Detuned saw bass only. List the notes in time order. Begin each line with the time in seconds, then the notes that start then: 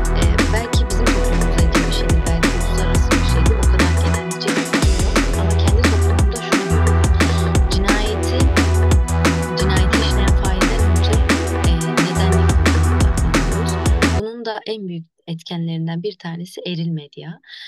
0.05 E1
0.39 E1
0.90 E1
2.10 E1
2.44 E1
2.78 E1
3.12 E1
3.29 B1
3.80 E2
4.82 E1
5.33 E2
6.70 E2
7.55 E1
8.06 E2
9.08 E2
9.60 D2
10.11 B1
10.79 E2
12.15 E2
13.00 E1
13.52 E2